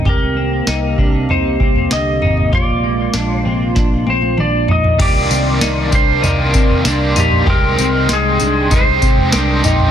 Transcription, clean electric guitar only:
X:1
M:4/4
L:1/8
Q:1/4=97
K:Cm
V:1 name="Clean electric guitar"
G C E D E C D, E | F B, D C D C D E | G C E D E C D E | G C E D E C D E |]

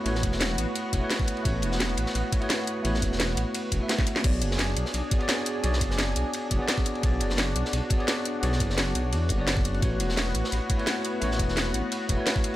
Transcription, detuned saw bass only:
X:1
M:4/4
L:1/8
Q:1/4=172
K:A
V:1 name="Detuned saw bass" clef=bass
A,,, E,,,2 A,,, z E,,, z2 | A,,, E,,,2 A,,, A,,, z3 | A,,, E,,,2 A,,, z E,,, z2 | B,,, F,,,2 B,,, B,,, z3 |
B,,, F,,,2 B,,, z F,,, z2 | B,,, F,,,2 B,,, B,,, z3 | B,,, F,,,2 B,,, E,, F,,,3 | A,,, E,,,2 A,,, A,,, z3 |
A,,, E,,,2 A,,, z E,,, z2 |]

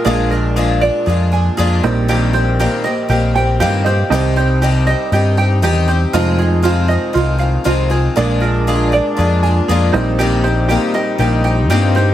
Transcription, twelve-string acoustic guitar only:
X:1
M:4/4
L:1/8
Q:1/4=118
K:Bbmix
V:1 name="Twelve-string acoustic guitar"
[B,,F,A,DF] [A,DF] [B,,F,A,DF] [A,DF] [F,A,DF] [A,DF] [B,,F,A,DF] [B,CG] | [B,,E,B,CG] [B,CG] [B,,E,B,CG] [B,CG] [E,B,CG] [B,CG] [B,,E,B,CG] [B,CG] | [C,E,CEG] [CEG] [C,E,CEG] [CEG] [E,CEG] [CEG] [C,E,CEG] [CEG] | [F,,C,E,A,CF] [E,A,CF] [F,,C,E,A,CF] [E,A,CF] [E,A,CF] [E,A,CF] [F,,C,E,A,CF] [E,A,CF] |
[B,,F,A,DF] [A,DF] [B,,F,A,DF] [A,DF] [F,A,DF] [A,DF] [B,,F,A,DF] [B,CG] | [B,,E,B,CG] [B,CG] [B,,E,B,CG] [B,CG] [E,B,CG] [B,CG] [B,,E,B,CG] [B,CG] |]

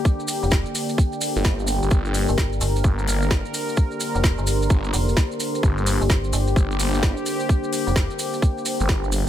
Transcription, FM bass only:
X:1
M:4/4
L:1/16
Q:"Swing 16ths" 1/4=129
K:Gm
V:1 name="FM bass" clef=bass
z3 F,,,2 z8 z3 | z3 G,,,3 G,,,2 z8 | z3 F,,,2 G,,,3 z2 F,,,2 z4 | z3 G,,,3 G,,,2 z8 |
z3 F,,,2 z8 z3 |]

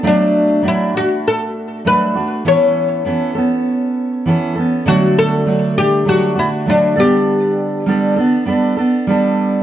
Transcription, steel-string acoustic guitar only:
X:1
M:4/4
L:1/8
Q:"Swing 16ths" 1/4=100
K:D
V:1 name="Steel-string acoustic guitar"
[F,A,DF]2 [F,A,DF] [A,DF]3 [F,A,DF] [A,DF] | [E,B,CA]2 [E,B,CA] [B,CA]3 [E,B,CA] [B,CA] | [D,F,A,DF]2 [F,A,DF] [A,D] [F,A,DF] [A,DF] [F,A,DF] [G,B,DA]- | [G,B,DA]2 [G,B,DA] [B,DA] [G,B,DA] [B,DA] [G,B,DA]2 |]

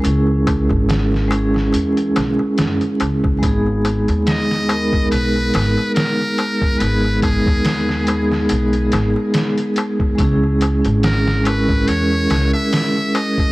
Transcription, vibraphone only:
X:1
M:4/4
L:1/8
Q:"Swing 16ths" 1/4=71
K:G#m
V:1 name="Vibraphone"
[G,CEG]3 [G,CEG]4- [G,CEG] | [G,B,DG]3 [G,B,DA] z4 | [G,B,DG]3 [G,B,DG]4- [G,B,DG] | [G,CEG]3 [G,CEA] z4 |]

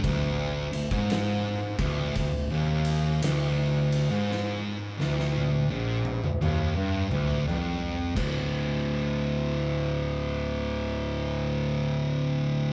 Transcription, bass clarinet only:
X:1
M:4/4
L:1/16
Q:"Swing" 1/4=56
K:Dphr
V:1 name="Bass clarinet" clef=bass
D,,2 D,, ^G,,3 D,,2 D,, E,,3 D,,3 G,,- | ^G,, z D,,3 B,,,2 D,, E,, =G,, D,,2 F,,2 D,,2- | D,,16 |]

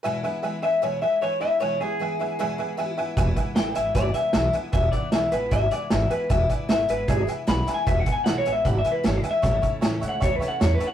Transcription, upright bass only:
X:1
M:4/4
L:1/8
Q:1/4=153
K:E
V:1 name="Upright bass" clef=bass
z8 | z8 | E,,, z G,,, G,,, G,,, z B,,, z | E,,, z B,,, A,,, G,,, z G,,, z |
E,,, z G,,, G,,, G,,, z B,,, z | E,,, z B,,, A,,, G,,, z G,,, z | A,,, z C,, C,, C,, z E,, z |]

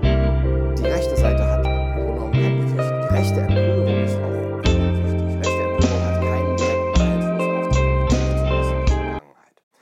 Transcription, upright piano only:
X:1
M:12/8
L:1/8
Q:3/8=52
K:F
V:1 name="Upright piano"
[EGBe] [EGBc] [EGBe] [EGBc] [EGBc] [EGBd] [EGBe] [EGBc] [EGBd] [EGBd] [EGBd] [EGBd] | [_EGAc] [EGA_e] [EGAe] [EGAc] [EGAe] [EGAc] [EGAc] [EGAd] [EGAc] [EGAc] [EGAd] [EGAe] |]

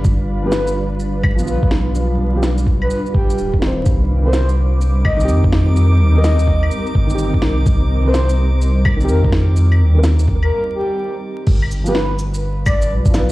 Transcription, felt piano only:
X:1
M:4/4
L:1/16
Q:"Swing 16ths" 1/4=126
K:Cm
V:1 name="Felt piano"
z3 [F,=B,G] z6 z [F,B,F]4- [F,B,F]- | [F,=B,F]3 [F,B,G] z8 z2 [E,Cc]2- | [E,Cc]3 [E,CB] z6 z [E,CG]4- [E,CG]- | [E,CG]3 [E,CB] z6 z [E,CG]4- [E,CG]- |
[E,CG]3 [E,CB] z6 z [E,CG]4- [E,CG]- | [E,CG]3 [E,CB] z12 | z3 [F,=B,G] z8 z2 [F,B,=B]2 |]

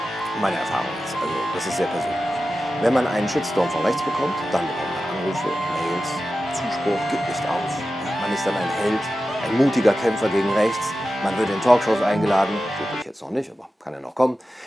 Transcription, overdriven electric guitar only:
X:1
M:4/4
L:1/8
Q:"Swing" 1/4=148
K:Flyd
V:1 name="Overdriven electric guitar" clef=bass
[A,,E,]2 [A,,^F,] [A,,F,] [A,,F,]2 [A,,E,] [A,,E,] | [F,,C,]2 [F,,D,] [F,,D,] [F,,D,]2 [F,,C,] [F,,C,] | [F,,C,]2 [F,,D,] [F,,D,] [F,,D,]2 [F,,C,] [F,,C,] | [F,,C,]2 [F,,D,] [F,,D,] [F,,D,]2 [F,,C,] [F,,C,] |
[F,,C,]2 [F,,D,] [F,,D,] [F,,D,]2 [F,,C,] [F,,C,] | [C,G,]2 [C,A,] [C,A,] [C,A,]2 [C,G,] [C,G,] | [C,G,]2 [C,A,] [C,A,] [C,A,]2 [C,G,] [C,G,] | [A,,E,A,] [C,G,C]2 [A,,E,] [A,,E,A,]2 [G,,D,G,] [D,A,D] |]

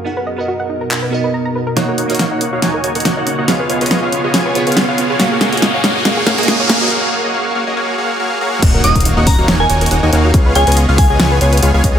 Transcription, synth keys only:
X:1
M:4/4
L:1/16
Q:"Swing 16ths" 1/4=140
K:Ebm
V:1 name="Synth keys"
[=B,^F^A^f]3 [B,FA^d]6- [B,FAd] [B,FAd]6 | [B,EGd]3 [B,EGd]12- [B,EGd] | [CFAe]3 [CFAd]6- [CFAd] [CFAd]6 | [B,GAf]3 [B,GAf]4- [B,GAf] [B,GAf]3 [B,GAf]4- [B,GAf] |
z16 | z16 | z16 |]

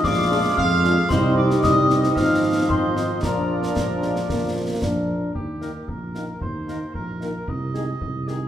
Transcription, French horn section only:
X:1
M:2/4
L:1/8
Q:1/4=113
K:Eb
V:1 name="French horn section"
z [A,DF] z [A,DF] | [G,CE]2 [G,CE]2 | [F,CE]2 [F,CE]2 | [F,B,D]4- |
[F,B,D]3 z | z [E,B,E] z [E,B,E] | z [E,B,E] z [E,B,E] | z [E,A,E] z [E,A,E] |]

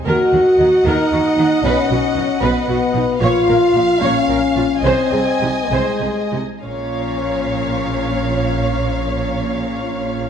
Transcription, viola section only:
X:1
M:6/8
L:1/8
Q:3/8=71
K:Bbm
V:1 name="Viola section"
B G E B G E | =B ^F ^D B F D | d B F d B F | c A E c A E |
d6- | d6 |]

